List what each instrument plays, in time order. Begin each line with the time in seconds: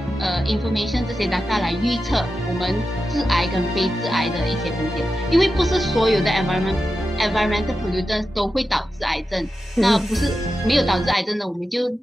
Already playing: double bass section C#2, sub bass C#2, french horn section E3 C#4, synth drone G#3 C#4 E4 C#5, cello section E4, violin section E5
0.07 analog synth bass C#2, viola section G#3 E4, synth arpeggio sound C#4, violin section E4 C#5, taiko high
0.36 double bass section C#2, analog synth bass C#2, synth arpeggio sound E3, viola section E3 C#4, violin section C#4 G#4, taiko mid
0.65 analog synth bass C#2, viola section G#3 E4, synth arpeggio sound C#4, violin section E4 C#5, taiko low
0.92 double bass section A#1, sub bass A#1, analog synth bass A#2, french horn section F3 D4, synth drone F3 A#3 F4 D5, viola section F3 D4, synth arpeggio sound A#3, cello section D4, violin section A#4 D5 F5, taiko
1.22 analog synth bass A#3, viola section A#3 F4, synth arpeggio sound F4, violin section F4 F5, cello section G4
1.51 double bass section A#1, viola section F3 D4, analog synth bass A#3, synth arpeggio sound F4, cello section F4, violin section A#4 D5
1.80 analog synth bass A#3, viola section A#3 F4, violin section F4 F5 C6
2.08 double bass section A#1, analog synth bass A#2, viola section F3 D4, synth arpeggio sound A#3, cello section G4, violin section A#4 D5 A#5, taiko
2.38 analog synth bass A#2, viola section A#3 F4, cello section F4, violin section F4 F5, synth arpeggio sound A#4
2.67 double bass section A#1, analog synth bass A#2, viola section F3 D4, cello section D4, synth arpeggio sound D4, violin section A#4 D5
2.96 analog synth bass A#2, viola section A#3 F4, cello section D#4, violin section F4 F5, synth arpeggio sound A#4
3.24 double bass section A#1, analog synth bass A#2, viola section F3 D4, synth arpeggio sound A#3, cello section F4, violin section A#4 D5 A#5, taiko
3.54 viola section A#3 F4, analog synth bass A#3, violin section F4 F5, synth arpeggio sound F4, cello section G4
3.82 double bass section A#1, viola section F3 D4, analog synth bass A#3, cello section F4, synth arpeggio sound F4, violin section A#4 D5
4.10 analog synth bass A#3, viola section A#3 F4, violin section F4 F5 G#5
4.39 double bass section A#1, analog synth bass A#2, viola section F3 D4, synth arpeggio sound A#3, violin section A#4 D5 G5, cello section A#4, taiko
4.69 analog synth bass A#2, viola section A#3 F4, violin section F4 F5, synth arpeggio sound A#4
4.97 double bass section A#1, analog synth bass A#2, viola section F3 D4, synth arpeggio sound D4, violin section A#4 D5
5.26 analog synth bass A#2, viola section A#3 F4, violin section F4 F5, synth arpeggio sound A#4
5.54 sub bass D1, double bass section D2, analog synth bass D2, synth arpeggio sound D3, viola section F3 D4, french horn section F3 D4, synth drone F3 A3 F4 D5, cello section G4, violin section A4 D5 G5, taiko
5.83 analog synth bass D3, synth arpeggio sound A3, viola section A3 F4, violin section F4 F5
6.12 double bass section D2, analog synth bass D3, viola section F3 D4, synth arpeggio sound A3, cello section F4, violin section A4 D5
6.41 analog synth bass D3, viola section A3 F4, violin section F4 F5
6.69 double bass section D2, analog synth bass D2, synth arpeggio sound D3, viola section F3 D4, violin section A4 D5 F5, cello section A4, taiko
6.99 analog synth bass D2, viola section A3 F4, synth arpeggio sound D4, violin section F4 F5, cello section G4
7.28 double bass section D2, analog synth bass D2, synth arpeggio sound F3, viola section F3 D4, violin section A4 D5, cello section A4
7.56 analog synth bass D2, viola section A3 F4, synth arpeggio sound D4, violin section F4 F5, cello section G4
7.86 cymbal swell
10.16 sub bass F1, double bass section F1, analog synth bass F2, cello section F2, french horn section F3 C4, synth arpeggio sound F3, synth drone F3 G#3 F4 C5, viola section F3 F4, violin section F4 C5 G#6, taiko, impact
10.45 analog synth bass F3, viola section G#3 C4, synth arpeggio sound C4, violin section G#4 F5
10.73 analog synth bass F3, viola section F3 F4, synth arpeggio sound C4, violin section F4 C5
11.03 analog synth bass F3, viola section G#3 C4, violin section G#4 F5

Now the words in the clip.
呃 information 这些 data 来预测我们致癌跟非致癌的一些风险，因为不是所有的 environment environmental pollutants 都会导致癌症，那不是。没有导致癌症的，我们就